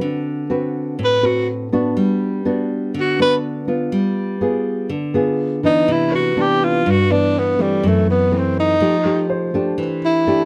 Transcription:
Already playing: nylon-string guitar C4 F#4 B4
0.01 nylon-string guitar D3
0.50 nylon-string guitar C4 F#4 B4
0.99 nylon-string guitar A2
1.04 tenor saxophone B4
1.23 nylon-string guitar C4 F#4 B4, tenor saxophone F#4
1.72 nylon-string guitar B3 D4 F#4
1.97 nylon-string guitar G3
2.45 nylon-string guitar B3 D4 F#4
2.94 nylon-string guitar D3
3.00 tenor saxophone F#4
3.19 nylon-string guitar B3 D4 F#4, tenor saxophone B4
3.68 nylon-string guitar B3 F4
3.92 nylon-string guitar G3
4.41 nylon-string guitar B3 F4 G#4
4.89 nylon-string guitar D3
5.14 nylon-string guitar B3 F4 G#4
5.63 nylon-string guitar E3 B3 D4, tenor saxophone D#4
5.88 nylon-string guitar C3, tenor saxophone E4
6.12 tenor saxophone F#4, grand piano B4
6.37 nylon-string guitar E3 B3 D4
6.41 tenor saxophone G4
6.64 tenor saxophone F4
6.86 nylon-string guitar G2
6.91 tenor saxophone F#4
7.10 nylon-string guitar E3 B3 D4, tenor saxophone D4
7.38 tenor saxophone B3
7.59 nylon-string guitar E3 A3 C4, tenor saxophone G3
7.83 nylon-string guitar F#2
7.87 tenor saxophone A3
8.10 tenor saxophone B3
8.32 nylon-string guitar E3 A3 C4
8.38 tenor saxophone C4
8.60 tenor saxophone D#4
8.80 nylon-string guitar F3 A3 D#4 G4
9.05 nylon-string guitar A3 D#4 G4
9.30 grand piano C5
9.54 nylon-string guitar A3 D4 G4
9.78 nylon-string guitar E3
10.05 tenor saxophone E4
10.27 nylon-string guitar A3 D4 G4

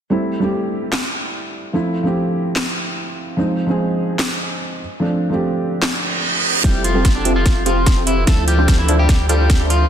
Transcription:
0.10 felt piano G3 A3 C4 E4
0.40 felt piano G3 A3 C4
0.44 felt piano G4
0.93 snare, clap
1.73 felt piano F3 A3 C4 E4
2.03 felt piano F3 A3 C4
2.07 felt piano G4
2.56 snare, clap
3.37 felt piano F3 G#3 C4 D#4
3.66 felt piano F3 G#3 C4
3.71 felt piano G#4
4.19 snare, clap
5.00 felt piano F3 A3 C4 D4
5.30 felt piano F3 A3 C4
5.34 felt piano G4
5.82 snare, clap, reverse cymbal
6.63 sub bass F1, felt piano G3 A3 C4 E4, clean electric guitar G3 G4, supersaw synth C4 F4 G4 A4 E5, kick, snare, closed hi-hat, riser
6.84 clean electric guitar F3 F4, closed hi-hat
6.93 felt piano G3 A3 C4 G4, supersaw synth C4 F4 G4 A4 G5
7.05 kick, snare, closed hi-hat
7.15 clean electric guitar D3 D4
7.25 supersaw synth C4 F4 G4 A4 E5, closed hi-hat
7.36 clean electric guitar F3 F4
7.46 kick, snare, closed hi-hat
7.66 clean electric guitar F3 F4, supersaw synth C4 F4 G4 A4 F5, closed hi-hat
7.86 kick, snare, closed hi-hat
7.97 supersaw synth C4 F4 G4 A4 E5
8.07 clean electric guitar E3 E4, closed hi-hat
8.26 sub bass D2, felt piano F3 A3 C4 E4, clean electric guitar A3 A4, supersaw synth D4 F4 A4 C5 E5, kick, snare, closed hi-hat
8.48 clean electric guitar G3 G4, closed hi-hat
8.56 felt piano F3 A3 C4, supersaw synth D4 F4 A4 C5 G5
8.60 felt piano G4
8.68 kick, snare, closed hi-hat
8.78 clean electric guitar E3 E4
8.88 supersaw synth D4 F4 A4 C5 E5, closed hi-hat
8.99 clean electric guitar G3 G4
9.09 kick, snare, closed hi-hat
9.29 clean electric guitar G3 G4, supersaw synth D4 F4 A4 C5 F5, closed hi-hat
9.50 kick, snare, closed hi-hat
9.60 supersaw synth D4 F4 A4 C5 E5
9.70 clean electric guitar F3 F4, closed hi-hat

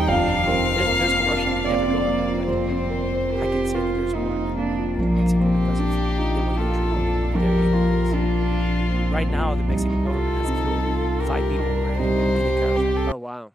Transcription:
Already playing: felt piano G3 C4 G4 A4 G5, violin G5
0.08 sub bass F1, felt piano F2 F5, cello D4, violin F5
0.27 felt piano F4
0.47 cello C4, felt piano A#4
0.66 felt piano C5
0.86 cello A#3, felt piano A#4
1.07 felt piano C4
1.26 cello D4, felt piano A#4
1.45 felt piano C4
1.64 felt piano A#3 D5, cello C4, violin D5
1.86 felt piano C4
2.06 cello A#3, felt piano A#3
2.27 felt piano F4
2.47 felt piano F2 C5, cello C4, violin C5
2.69 felt piano C4
2.90 felt piano A#4
3.12 felt piano C5
3.32 cello G4, felt piano A#4
3.52 felt piano C4
3.74 cello F4, felt piano A#4
3.95 felt piano C4
4.15 felt piano A#3, cello D#4
4.37 felt piano C4
4.57 felt piano A#3, cello D4
4.79 felt piano F4
4.98 sub bass A#1, felt piano A#1, cello A#3
5.38 felt piano A#3, cello C4, violin G4
5.79 cello D4, felt piano D4
6.17 cello D#4, felt piano F4
6.57 felt piano A#3, cello F4, violin A4
6.95 felt piano F2, cello D4
7.35 felt piano A#1, cello G4, violin A#4
7.73 felt piano A#3, cello F4
8.13 felt piano D4, cello D4, violin F4
8.52 felt piano F4
8.90 felt piano A#3, cello C4
9.29 felt piano F2, cello D4
9.67 sub bass C2, felt piano C2, cello D#4
10.05 felt piano G3, cello F4, violin A4
10.44 felt piano C4, cello D#4
10.84 felt piano D#4, cello F4
11.20 felt piano G3, cello G4, violin A#4
11.60 felt piano G2, cello D4
11.98 felt piano C2, cello D#4, violin C5
12.36 felt piano G3, cello G4
12.76 felt piano C4, violin G4
12.96 violin A4

